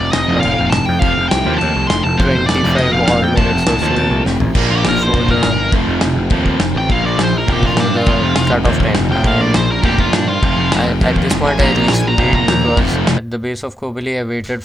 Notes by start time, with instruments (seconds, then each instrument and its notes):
Already playing: overdriven electric guitar F2 C3 F3 A3 C4, lead electric guitar D5
0.12 picked electric bass F1, lead electric guitar D#5, snare, crash
0.28 picked electric bass F1, overdriven electric guitar F2 C3 F3
0.41 picked electric bass F1, lead electric guitar F5, crash
0.60 picked electric bass F1
0.70 lead electric guitar A5, snare, crash
0.74 picked electric bass F1
0.85 picked electric bass F2, lead electric guitar G5
0.99 picked electric bass F1, overdriven electric guitar F2 C3 F3 A3, lead electric guitar F5, kick, crash
1.03 overdriven electric guitar C4
1.18 picked electric bass F1
1.29 picked electric bass C2, lead electric guitar G5, snare, crash
1.45 picked electric bass D#2, overdriven electric guitar F2 C3 F3
1.55 lead electric guitar G5 A5
1.61 picked electric bass D#2, crash
1.76 picked electric bass C2
1.87 picked electric bass F1, lead electric guitar C6, snare, crash
2.03 picked electric bass F1, lead electric guitar A5
2.17 picked electric bass F1, overdriven electric guitar F2 C3 F3 A3 C4, lead electric guitar C5, kick, crash
2.35 picked electric bass F1
2.46 picked electric bass F1, lead electric guitar D5, snare, crash
2.63 picked electric bass F1, overdriven electric guitar F2 C3 F3
2.76 picked electric bass F1, lead electric guitar D#5, crash
2.93 picked electric bass F1, lead electric guitar F5
3.07 picked electric bass F1, lead electric guitar F5, snare, crash
3.22 picked electric bass F2, lead electric guitar G5
3.36 picked electric bass F1, overdriven electric guitar F2 C3 F3 A3 C4, lead electric guitar A5, kick, crash
3.52 picked electric bass F1
3.67 picked electric bass C2, snare, crash
3.81 picked electric bass D#2, overdriven electric guitar F2 C3 F3
3.96 picked electric bass D#2, crash
4.11 picked electric bass C2
4.26 picked electric bass F1, snare
4.40 picked electric bass A1, floor tom
4.54 picked electric bass A#1, overdriven electric guitar A#2 F3 A#3 D4, kick, crash
4.70 picked electric bass A#1, lead electric guitar G4
4.84 picked electric bass A#1, overdriven electric guitar A#2 F3, snare, crash
4.88 lead electric guitar A#4
5.03 lead electric guitar C5
5.13 picked electric bass F1, overdriven electric guitar A#2 F3 A#3, kick, crash
5.29 lead electric guitar A#4, kick
5.42 picked electric bass G1, overdriven electric guitar A#2 F3, snare, crash
5.56 overdriven electric guitar A#2 F3 A#3 D4
5.71 picked electric bass F1, overdriven electric guitar F2 C3 F3 A3 C4, kick, crash
5.87 picked electric bass F1
6.01 picked electric bass F1, overdriven electric guitar F2 C3, snare, crash
6.15 picked electric bass F1
6.30 picked electric bass D#2, overdriven electric guitar F2 C3 F3, kick, crash
6.46 kick
6.60 picked electric bass F1, overdriven electric guitar F2 C3, snare, crash
6.74 picked electric bass A1, overdriven electric guitar F2 C3 F3 A3 C4, lead electric guitar G5
6.89 picked electric bass A#1, overdriven electric guitar A#2 F3 A#3 D4, lead electric guitar F5, kick, crash
7.04 picked electric bass A#1, lead electric guitar D5
7.18 picked electric bass A#1, overdriven electric guitar A#2 F3, snare, crash
7.23 lead electric guitar C5
7.38 lead electric guitar A#4
7.47 picked electric bass F1, overdriven electric guitar A#2 F3 A#3, kick, crash
7.52 lead electric guitar G4
7.63 lead electric guitar F4, kick
7.77 picked electric bass G2, overdriven electric guitar A#2 F3, lead electric guitar D4, snare, crash
7.91 overdriven electric guitar A#2 F3 A#3 D4
7.96 lead electric guitar F4
8.06 picked electric bass F1, overdriven electric guitar F2 C3 F3 A3 C4, kick, crash
8.22 picked electric bass F1
8.36 picked electric bass F1, overdriven electric guitar F2 C3, snare, crash
8.51 picked electric bass F1
8.65 picked electric bass D#2, overdriven electric guitar F2 C3 F3, kick, crash
8.80 kick
8.95 picked electric bass F1, overdriven electric guitar F2 C3, snare, crash
9.09 picked electric bass F1, overdriven electric guitar F2 C3 F3 A3 C4, lead electric guitar G5
9.23 picked electric bass A#1, overdriven electric guitar A#2 F3 A#3 D4, kick, crash
9.27 lead electric guitar F5
9.39 picked electric bass A#1, lead electric guitar D5
9.54 picked electric bass A#1, overdriven electric guitar A#2 F3, lead electric guitar C5, snare, crash
9.71 lead electric guitar A#4
9.82 picked electric bass F1, overdriven electric guitar A#2 F3 A#3, lead electric guitar G4, kick, crash
9.99 lead electric guitar F4, kick
10.12 picked electric bass G2, overdriven electric guitar A#2 F3, lead electric guitar D4, snare, crash
10.27 overdriven electric guitar A#2 F3 A#3 D4, lead electric guitar F4
10.41 picked electric bass F1, overdriven electric guitar F2 C3 F3 A3 C4, kick, crash
10.57 picked electric bass F1
10.72 picked electric bass F1, overdriven electric guitar F2 C3, snare, crash
10.86 picked electric bass F1
11.01 picked electric bass D#2, overdriven electric guitar F2 C3 F3, kick, crash
11.16 kick
11.30 picked electric bass F1, overdriven electric guitar F2 C3, snare, crash
11.44 picked electric bass A1, overdriven electric guitar F2 C3 F3 A3 C4, lead electric guitar G#5
11.58 picked electric bass A#1, overdriven electric guitar A#2 F3 A#3 D4, kick, crash
11.64 lead electric guitar A#5
11.75 picked electric bass A#1
11.88 picked electric bass A#1, overdriven electric guitar A#2 F3, snare, crash
11.93 lead electric guitar G#5
12.07 lead electric guitar A#5
12.18 picked electric bass F1, overdriven electric guitar A#2 F3 A#3, kick, crash
12.33 lead electric guitar A#5, kick
12.48 picked electric bass D#2, overdriven electric guitar A#2 F3, snare, crash
12.61 overdriven electric guitar A#2 F3 A#3 D4
12.76 picked electric bass F1, overdriven electric guitar F2 C3 F3 A3 C4, kick, crash
12.92 picked electric bass F1
13.06 picked electric bass F1, overdriven electric guitar F2 C3, snare, crash